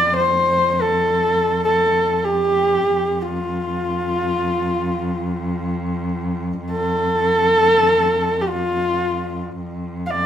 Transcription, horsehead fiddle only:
Already playing: D5
0.17 C5
0.81 A4
1.64 A4
2.24 G4
3.22 F4
6.71 A4
8.41 G4
8.48 F4
10.06 F5
10.10 D5

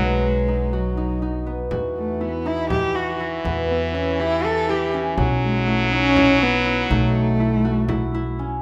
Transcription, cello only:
0.00 G#3
0.73 F#3
1.97 A3
2.22 B3
2.47 E4
2.70 G4
2.95 F#4
3.69 B3
3.94 C#4
4.20 E4
4.45 A4
4.70 G4
5.43 G#3
5.68 A3
5.93 C#4
6.43 B3
6.91 A3

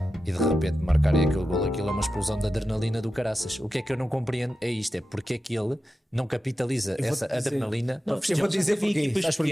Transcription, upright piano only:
0.38 F3 A#3 D#4 G4
1.12 F3 A#3 D#4 G4
1.50 G3 C4 F4 A4
1.88 C6
2.02 A#5
2.14 A5
2.28 D#5
2.77 F3 A#3 D#4 G4
3.38 G3 C4 F4 A4
3.74 A5
3.86 A5
3.90 A#5
4.13 D#5
4.28 G5
4.50 A#5
4.65 A5
5.00 F3 A#3 D#4 G4 C6
5.24 A#5

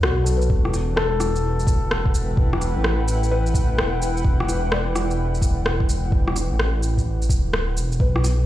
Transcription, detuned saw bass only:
0.04 B1
0.50 E1
2.76 A1
3.79 E1
4.25 E1
6.51 A1
7.30 D1
7.77 E1
8.00 B1

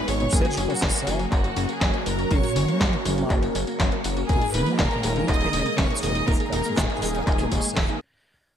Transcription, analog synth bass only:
0.08 G#1
0.33 F#1
0.58 F#1
0.82 F#1
1.07 F#1
1.32 F#1
1.57 F#1
1.81 F#1
2.06 F#1
2.31 F#1
2.56 F#1
2.81 F#1
3.05 F#1
3.30 F#1
3.55 F#1
3.80 F#1
4.05 F#1
4.29 D#1
4.54 D#1
4.79 D#1
5.04 D#1
5.29 D#1
5.53 D#1
5.78 D#1
6.03 D#1
6.28 D#1
6.53 D#1
6.77 D#1
7.02 D#1
7.27 D#1
7.52 D#1
7.77 D#1

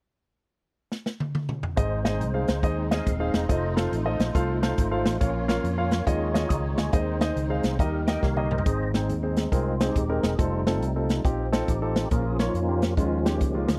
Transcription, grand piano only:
1.77 G#2 D#4 G#4 C5 D#5
2.05 D#4 G#4 C5 D#5
2.34 D#4 G#4 C5 F5
2.63 D#4 G#4 C5 D#5
2.91 D#4 G#4 C5 D#5
3.20 D#4 G#4 C5 F5
3.49 F4 A4 C5 D#5
3.76 F4 A4 C5 F5
4.06 F4 A4 C5 D#5
4.35 F4 A4 C5 F5
4.63 F4 A4 C5 F5
4.91 F4 A4 C5 F5
5.21 A#2 F4 A#4 C#5 F5
5.48 F4 A#4 C#5 F5
5.78 F4 A#4 C#5 F5
6.07 D#3 F4 G#4 C#5 D#5
6.34 F4 G#4 C#5 D#5
6.49 A#5 D#6
6.78 D#5 G#5
6.93 D#3 D#4 G#4 C5 D#5
7.21 D#4 G#4 C5 D#5
7.50 D#4 G#4 C5 F5
7.80 D#3 D#4 G4 A#4 D#5
8.08 D#4 G4 A#4 D#5
8.37 D#4 G4 A#4 D#5
8.66 G#2 C4 D#4 G#4 C5
8.94 C4 D#4 G#4 C5
9.23 C4 D#4 G#4 C5
9.52 C4 D#4 G#4 A#4
9.80 C4 D#4 G#4 C5
10.09 C4 D#4 G#4 A#4
10.39 C4 D#4 F4 A4
10.67 C4 D#4 F4 A4
10.96 C4 D#4 F4 A4
11.25 C4 D#4 F4 G4
11.52 C4 D#4 F4 A4
11.82 C4 D#4 F4 A4
12.11 A#2 A#3 C#4 F4 A#4
12.40 A#3 C#4 F4 C#5
12.69 A#3 C#4 F4 G4
12.97 D#3 G#3 C#4 D#4 F4
13.25 G#3 C#4 D#4 G4
13.54 G#3 C#4 D#4 F4

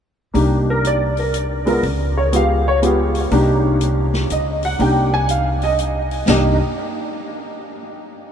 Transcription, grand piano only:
0.34 A#3 D4 D#4 G4
0.70 A#4
0.87 D5
1.19 A#4
1.66 G#3 B3 F4 A#4
2.17 C#5
2.32 G#3 B3 F4 G4 F5
2.68 C#5
2.82 G#3 B3 F4 G4
3.31 A#3 D4 D#4 G4
4.32 D#5
4.65 F#5
4.79 A#3 D4 D#4 G4 G5
5.14 G#5
5.31 F5
5.64 D#5
6.28 A#3 D4 D#4 G4 D#5

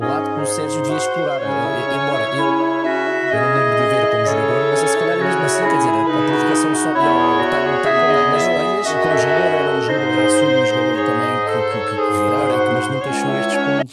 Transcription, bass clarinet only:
Already playing: G#2
1.40 C#3
2.36 C#3
3.31 C#3
4.26 C#3
5.18 C#3
6.08 C#3
6.95 E2
7.88 E2
8.85 F#2
9.89 G#2
10.96 G#2
11.99 G#2
13.03 C#2

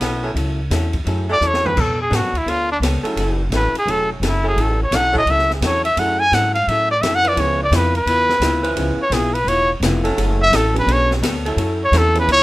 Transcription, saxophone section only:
0.23 F#3 C#4 E4 A4
1.28 F#3 C#4 E4 A4
1.64 D3 B3 C#4 B4
3.04 F#3 C#4 E4 A4
4.44 F#3 C#4 E4 A4
5.13 F#3 C#4 E4 A4
7.24 F3 C#4 E4 B4
8.62 F3 C#4 E4 B4
10.03 F#3 C#4 E4 A4
11.46 F#3 C#4 E4 A4

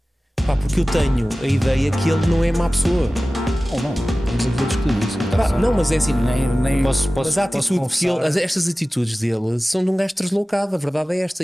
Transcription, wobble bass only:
0.38 G1
0.88 F1
1.49 G2
2.42 F1
2.85 C2
3.97 A#1
4.58 G2
5.33 G1

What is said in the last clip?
Pá, porque eu tenho a ideia que ele não é má pessoa. Não, não, não estamos aqui a discutir isso. Pá, não, mas é assim, Nem, nem, Posso, posso, mas a atitude que ele, confessar- estas atitudes dele são de um gajo deslocado, a verdade é esta.